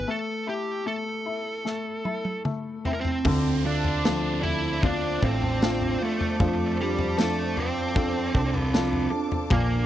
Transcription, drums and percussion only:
1.66 snare soft
2.05 high tom medium
2.25 high tom soft
2.45 mid tom medium
2.85 floor tom medium
3.05 floor tom medium
3.25 kick loud
3.25 floor tom loud
3.25 crash medium
3.84 floor tom medium
4.05 snare loud
4.05 tambourine medium
4.44 floor tom medium
4.83 kick loud
4.83 floor tom medium
5.23 kick medium
5.42 floor tom medium
5.62 snare loud
5.62 tambourine medium
5.82 floor tom medium
6.21 floor tom medium
6.40 kick loud
6.40 floor tom medium
6.99 floor tom medium
7.19 snare loud
7.19 tambourine medium
7.57 floor tom medium
7.96 kick loud
7.96 floor tom medium
8.35 kick medium
8.54 floor tom medium
8.74 snare loud
8.74 tambourine medium
8.93 floor tom medium
9.32 floor tom medium
9.50 kick loud
9.50 floor tom loud

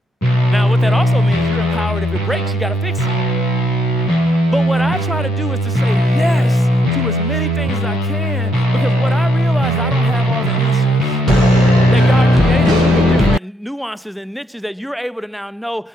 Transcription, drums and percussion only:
11.28 kick loud
11.28 crash loud
11.28 crash medium
11.97 crash medium
12.37 kick loud
12.65 snare loud
12.65 crash medium
13.19 kick loud
13.34 crash medium

